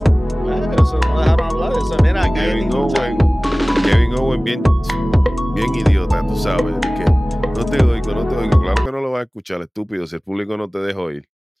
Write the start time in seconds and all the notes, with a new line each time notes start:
Already playing: G#3 A3
0.05 E1 E3 B3 F#4, kick, closed hi-hat
0.30 closed hi-hat
0.78 B1 C#6, kick, closed hi-hat
1.02 B5, finger snap, closed hi-hat
1.26 E1, kick
1.39 cross-stick
1.50 C#6, closed hi-hat
1.74 G#1 B5, closed hi-hat
1.81 closed hi-hat
1.87 E1, closed hi-hat
1.93 closed hi-hat
1.99 E1 F#3 G#3 D#4 E4, kick, closed hi-hat
2.23 E1 A5, closed hi-hat
2.72 D#1, closed hi-hat
2.95 E1 G#5, finger snap, closed hi-hat
3.20 E1, kick
3.44 C#6, snare, closed hi-hat
3.52 snare
3.60 snare
3.68 B5, snare, closed hi-hat
3.76 snare
3.85 snare
3.92 E1 C#3 A3 E4, kick, closed hi-hat
4.17 closed hi-hat
4.65 E1 C#6, kick, closed hi-hat
4.89 B5, finger snap, closed hi-hat
5.13 E1, kick
5.26 cross-stick
5.38 C#6, closed hi-hat
5.62 B5, closed hi-hat
5.68 closed hi-hat
5.74 closed hi-hat
5.80 closed hi-hat
5.86 E1 G#3 A3 D#4, kick, closed hi-hat
6.10 E1 A5, closed hi-hat
6.59 cross-stick, closed hi-hat
6.83 G#5, finger snap, closed hi-hat
7.07 E1, kick
7.31 closed hi-hat
7.44 cross-stick
7.55 closed hi-hat
7.61 closed hi-hat
7.68 closed hi-hat
7.73 closed hi-hat
7.79 E1 E3 F#4, kick, closed hi-hat
8.04 closed hi-hat
8.52 B1 C#6, kick, closed hi-hat
8.76 B5, finger snap, closed hi-hat